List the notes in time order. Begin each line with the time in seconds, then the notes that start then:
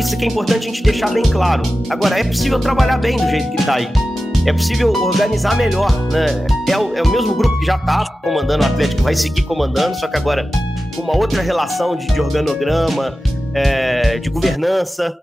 Already playing: B1 F#3 A#3 B3 D#4 A#4 F#5
0.08 closed hi-hat
0.30 closed hi-hat
0.47 snare, closed hi-hat
0.68 closed hi-hat
0.84 F#3 A#3 B3 D#4 A#4, kick, closed hi-hat
1.05 F#3 A#3 B3 D#4 A#4, closed hi-hat
1.24 D#2, kick, closed hi-hat
1.45 closed hi-hat
1.62 B1, closed hi-hat
1.85 closed hi-hat
2.02 snare, closed hi-hat
2.22 A#1, closed hi-hat
2.38 G#1 F#3 A#3 B3 D#4 C#5, closed hi-hat
2.62 closed hi-hat
2.78 C#2 G#3 B3 C#4 D#4 B4 E5, kick, closed hi-hat
2.87 E4
3.18 F#5, closed hi-hat
3.40 closed hi-hat
3.57 G#5, snare, closed hi-hat
3.78 closed hi-hat
3.95 G#3 B3 C#4 E4 F#4 A#5, kick, closed hi-hat
4.16 G#3 B3 C#4 D#4 B4, closed hi-hat
4.24 E4
4.35 E2, kick, closed hi-hat
4.57 snare
4.73 C#2, closed hi-hat
4.94 B5, closed hi-hat
5.12 snare, closed hi-hat
5.32 B1, closed hi-hat
5.50 F#1 G#5, closed hi-hat
5.71 closed hi-hat
5.88 B1 B3 D#4 F#4 A#4, kick, closed hi-hat
5.98 B4
6.10 closed hi-hat
6.27 closed hi-hat
6.49 A#5, kick, closed hi-hat
6.67 snare, closed hi-hat
7.04 A#3 B3 D#4 F#4 A#4 B5, kick, closed hi-hat
7.25 A#3 B3 D#4 F#4 B4, closed hi-hat
7.44 C#2 C#6, kick
7.83 A#1
8.24 C#5
8.42 G#1
8.59 A#1 G#3 B3 C#4 E4 B4 D#5, snare
8.82 snare
8.97 D#2 F#3 C#4 D#4 G#4, kick, closed hi-hat
9.05 A#4
9.36 kick, closed hi-hat
9.59 C#2
9.76 F#5, snare, closed hi-hat
9.97 muted fingered electric bass stroke, closed hi-hat
10.14 C#2 F#3 C#4 D#4 A#4, closed hi-hat
10.53 A#1 G#5, kick, closed hi-hat
10.76 snare
10.91 F#3 C#4 D#4 A#4, closed hi-hat
11.14 G#1, kick
11.30 snare, closed hi-hat
11.63 G#5
11.70 F#5, snare, closed hi-hat
12.08 C#2 E3 C#4 D#4 A#4 D#5, kick, closed hi-hat
12.30 closed hi-hat
12.47 C#5, closed hi-hat
12.69 B1
12.88 snare, closed hi-hat
13.08 muted fingered electric bass stroke
13.25 B1 E3 C#4 D#4 C#5, kick, closed hi-hat
13.65 A#1, kick, closed hi-hat
14.03 D#3 C#4 A#4, kick, closed hi-hat
14.09 E3
14.25 G#1
14.42 E5, snare, closed hi-hat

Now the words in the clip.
isso aqui é importante a gente deixar bem claro. Agora, é possível trabalhar bem do jeito que está aí. É possível organizar melhor. Né? É, o, é o mesmo grupo que já está comandando o Atlético, vai seguir comandando, só que agora com uma outra relação de, de organograma, é, de governança.